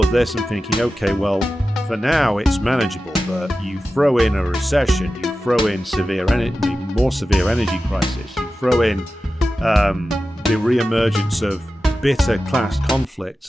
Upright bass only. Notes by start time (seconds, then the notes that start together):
0.03 E3
0.20 E2
0.72 E2
1.07 E2
1.42 E2
1.60 G#2
2.11 B1
2.46 F#2
2.63 F#2
3.15 F#3
3.50 F#2
3.85 F#2
4.19 C#2
4.89 F#3
5.06 F#2
5.58 F#2
5.93 F#2
6.28 F#2
6.45 A#2
6.98 C#2
7.33 E2
7.85 B1
8.37 E2
8.72 E2
9.24 D#2
9.58 E3
10.10 E2
10.45 G#2
10.98 G#2
11.32 E2
11.85 E2
12.19 F#2
12.71 C#2